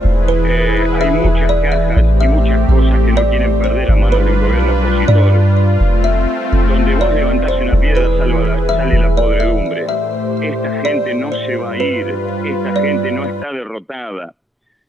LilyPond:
<<
  \new Staff \with { instrumentName = "Kalimba" } { \time 4/4 \key a \minor \tempo 4 = 125 r8 b'8 r4 e''4 d''8 e''8 | r8 e''8 r4. d''4 c''8 | r8 b'8 r4. d''4. | r8 e''8 r4. d''4 c''8 |
r8 b'8 r4 e''4 d''8 e''8 | r8 e''8 r4. d''4 c''8 | r8 b'8 r4. d''4. | }
  \new Staff \with { instrumentName = "Analog synth pad" } { \time 4/4 \key a \minor <e e' gis' b'>1 | <a c' g'>1 | <g d' f' b'>1 | <a c'>1 |
<e e' gis' b'>1 | <a, a g' c''>1 | <g, g f' b'>1 | }
  \new Staff \with { instrumentName = "808-style bass" } { \clef bass \time 4/4 \key a \minor e,,2~ e,,8 e,,4. | a,,4. a,,2~ a,,8 | g,,4~ g,,16 b,,4~ b,,16 g,4. | f,,4 r8 f,,2~ f,,8 |
e,,2~ e,,8 e,,4. | r1 | r1 | }
>>